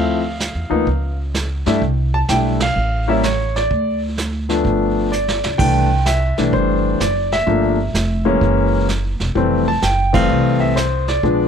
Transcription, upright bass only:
Already playing: D2
0.55 E2
0.71 D2
0.87 C#2
1.67 G2
1.82 C2
2.29 B1
2.76 A1
3.70 D2
4.65 G1
5.44 C#2
5.59 C2
6.38 B1
6.53 G1
7.00 F#1
7.47 G1
7.94 F1
8.41 F#1
9.20 E1
9.35 F1
9.83 F#1
10.29 C2
11.23 A#1

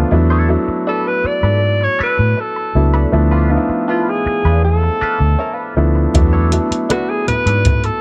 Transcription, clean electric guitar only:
0.11 muted clean electric guitar stroke
0.30 D4 A4 C#5
0.49 muted clean electric guitar stroke
0.68 muted clean electric guitar stroke
0.87 D4 A4 B4
1.25 muted clean electric guitar stroke
1.43 D4 A4 B4
1.81 muted clean electric guitar stroke
1.99 D4 A4 B4
2.19 muted clean electric guitar stroke
2.37 muted clean electric guitar stroke
2.56 muted clean electric guitar stroke
2.94 D4 A4 B4
3.13 muted clean electric guitar stroke
3.31 D4 F4 B4
3.51 muted clean electric guitar stroke
3.70 muted clean electric guitar stroke
3.88 D4 F4 B4
4.26 muted clean electric guitar stroke
4.45 D4 F4 B4
4.83 muted clean electric guitar stroke
5.01 D4 F4 B4
5.20 muted clean electric guitar stroke
5.39 C#4 E4 A#4
5.53 D4 F4 B4
5.76 muted clean electric guitar stroke
5.95 muted clean electric guitar stroke
6.14 muted clean electric guitar stroke
6.33 D4 A4 C#5
6.52 muted clean electric guitar stroke
6.71 muted clean electric guitar stroke
6.89 D4 A4 B4
7.27 muted clean electric guitar stroke
7.46 D4 A4 B4
7.84 muted clean electric guitar stroke

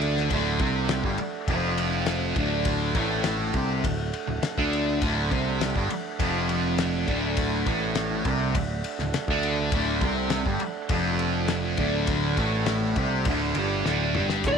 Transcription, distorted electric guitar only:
Already playing: D3 D4
0.31 D2 D3
0.61 C3 C4
1.05 G2 G3
1.19 muted distorted electric guitar stroke
1.49 F2 F3
2.37 D2 D3
2.95 A2 A3
3.56 C3 C4
3.85 D2
4.27 D2
4.43 muted distorted electric guitar stroke
4.58 D3 D4
5.03 D2 D3
5.31 C3 C4
5.77 G2 G3
5.91 muted distorted electric guitar stroke
6.20 F2 F3
7.08 D2 D3
7.67 A2 A3
8.27 C3 C4
8.56 D2
9.01 D2
9.16 muted distorted electric guitar stroke
9.30 D3 D4
9.74 D2 D3
10.04 C3 C4
10.48 G2 G3
10.62 muted distorted electric guitar stroke
10.90 F2 F3
11.78 D2 D3
12.38 A2 A3
12.97 C3 C4
13.28 D2 D3
13.57 G2 G3
13.86 D2 D3
14.16 G2 G3
14.45 D2 A2 D3

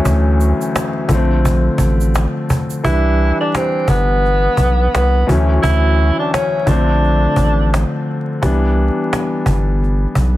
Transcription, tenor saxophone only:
2.84 E4
3.40 D4
3.56 C4
3.89 B3
4.95 B3
5.63 E4
6.19 D4
6.33 C#4
6.68 D4

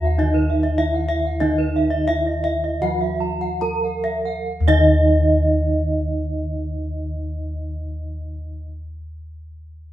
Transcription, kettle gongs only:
Already playing: D#2 D#4
0.78 E4
1.41 D#4
2.08 E4
2.81 D#3
3.61 E4
4.61 D#2

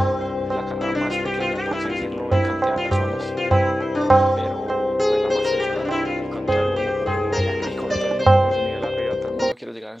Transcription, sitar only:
Already playing: C4
0.21 C5
0.52 C5
0.81 E4
0.95 D4
1.10 F4
1.25 G4
1.40 F4
1.55 G4
1.72 E4
1.89 F4
2.31 E4
2.77 F4
2.91 G4
3.22 C5
3.37 F4
3.51 E4
3.82 C5
3.95 D4
4.10 C4
4.68 C5
5.00 G#4
5.30 C5
5.45 A#4
5.60 G4
5.76 D4 E4
5.85 D4
5.91 E4
6.05 F4
6.48 G#4 C5
6.76 G4 C5
7.06 G#4
7.32 A#4 C5
7.62 C5
7.90 C5 D5
8.19 C5
8.51 C5
8.82 C5
9.11 C5
9.39 A#4

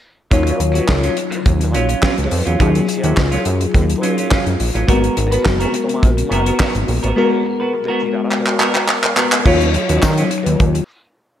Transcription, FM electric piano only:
0.31 F#3 D#4 F4 C#5
2.59 F#3 D#4 F4 G#4
4.88 G#3 A#3 F#4 A#4
4.95 B3
7.16 G#3 B3 F#4 A#4
9.45 F3 D#4 F4 C#5
9.51 F#3

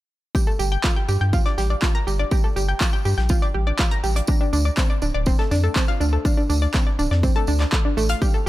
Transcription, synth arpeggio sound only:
0.35 G4
0.47 A4
0.59 G4
0.72 G5
0.84 F4
0.96 G5
1.09 G4
1.21 G5
1.33 F4
1.46 D5
1.58 G4
1.70 D5
1.82 F4
1.95 A#5
2.07 G4
2.19 D5
2.32 G4
2.44 A4
2.56 G4
2.69 G5
2.81 F4
2.93 G5
3.05 G4
3.18 G5
3.30 F4
3.42 D5
3.54 G4
3.67 D5
3.79 F4
3.91 A#5
4.04 G4
4.16 D5
4.28 D4
4.41 D4
4.53 D4
4.65 D5
4.77 C4
4.90 D5
5.02 D4
5.14 D5
5.27 C4
5.39 A4
5.51 D4
5.64 A4
5.76 C4
5.88 F5
6.00 D4
6.13 A4
6.25 D4
6.37 D4
6.50 D4
6.62 D5
6.74 C4
6.87 D5
6.99 D4
7.11 D5
7.23 C4
7.36 A4
7.48 D4
7.60 D5
7.72 A4
7.85 D4
7.97 A3
8.10 F5
8.22 G4
8.34 A4

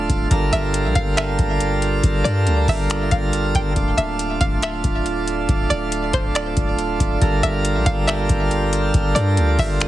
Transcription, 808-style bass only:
0.10 D1
0.31 G1
0.53 G1
0.85 A#1
0.95 G1
1.39 G1
2.04 G1
2.25 G2
2.47 D2
2.68 G1
3.12 G1
3.55 G1
3.76 D1
3.98 D1
4.41 D1
4.84 D1
5.49 D1
5.71 D1
6.13 D1
6.57 D1
7.00 D1
7.22 G1
7.43 G1
7.76 A#1
7.86 G1
8.30 G1
8.94 G1
9.16 G2
9.37 D2
9.59 G1

